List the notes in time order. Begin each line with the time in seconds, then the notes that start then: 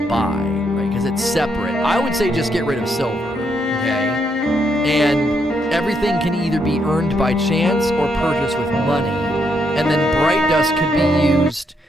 Already playing: D4 G4 A#4 D5
0.11 D#2 G3
0.66 G4
1.21 A#3 A#4
1.74 D#5
2.27 A#2 A3
2.81 A#3 G4
3.35 C4 A#4
3.91 D#5
4.43 D2 D4
4.99 G#4
5.51 A#3 A#4
6.07 F5
6.31 G#3
6.57 D#2 G3
7.13 G4
7.64 A#3 A#4
8.20 D#5
8.70 G1 A#3
9.30 G4
9.85 D#4 A#4
10.43 D#5
10.93 F2 D4
11.46 D#4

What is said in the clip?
buy, right? Because it's separate. I would say just get rid of silver, okay? And everything can either be earned by chance or purchased with money. And then bright dust could be used